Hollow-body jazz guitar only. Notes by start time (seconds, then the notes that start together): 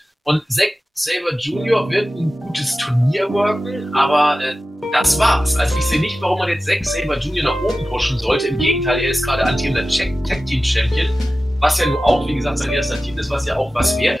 3.95 G4
4.83 A#4
5.71 C5
6.86 D5
7.47 C5
7.71 A#4
8.32 G4
8.60 F4
10.92 A4
11.81 C5
12.68 D5
13.80 D5
13.86 D#5